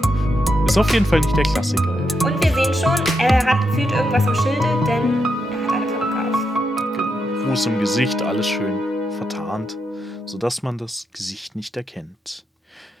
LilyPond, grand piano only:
\new Staff \with { instrumentName = "Grand piano" } { \time 4/4 \key gis \phrygian \tempo 4 = 138 cis'''4 b''8. dis'''16 cis'''8 b''8 b''8 r8 | dis'''4 cis'''8. e'''16 r8 cis'''8 cis'''8 dis'''8 | cis'''4 b''8. dis'''16 cis'''8 b''8 b''8 r8 | dis'''4 cis'''8. e'''16 r8 cis'''8 cis'''8 dis'''8 |
dis'''2. r4 | r1 | }